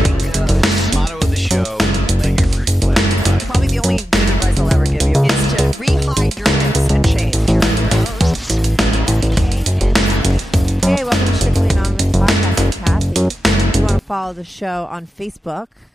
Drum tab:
HH |xxxxxxxxxxxxxxxx|xxxxxxxxxxxxxxxx|xxxxxxxxxxxxxxxx|xxxxxxxxxxxxxxxx|
SD |----o-------o---|----o-o-----o---|----o-------o---|----o-o-----o---|
BD |o-------o-------|o-------o-------|o-------o-------|o-------o-------|

HH |xxxxxxxxxxxxxxxx|xxxxxxxxxxxxxxxx|
SD |----o-------o---|----o-o-----o---|
BD |o-------o-------|o-------o-------|